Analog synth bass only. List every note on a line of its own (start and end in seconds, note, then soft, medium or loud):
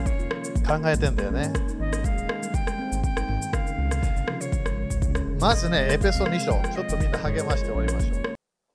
0.00 0.13 A#1 loud
0.19 0.28 F1 loud
0.55 0.65 A#1 medium
0.93 1.25 A#1 medium
1.30 1.39 A#1 medium
1.79 2.12 G#1 loud
2.18 2.26 D#1 loud
2.54 2.63 G#1 medium
2.92 3.23 G#1 medium
3.28 3.38 G#1 medium
3.78 4.10 C#2 loud
4.16 4.24 G#1 loud
4.52 4.85 G#1 medium
4.90 5.22 C#2 medium
5.27 5.59 F1 loud
5.76 6.08 F1 loud
6.14 6.23 C2 loud
6.51 6.60 F1 medium
6.89 7.20 F1 medium
7.25 7.35 F1 medium
7.75 8.07 A#1 loud
8.13 8.21 F1 loud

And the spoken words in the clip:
考えてんだよね。まずね、エペソ2章。ちょっとみんな励まして終わりましょ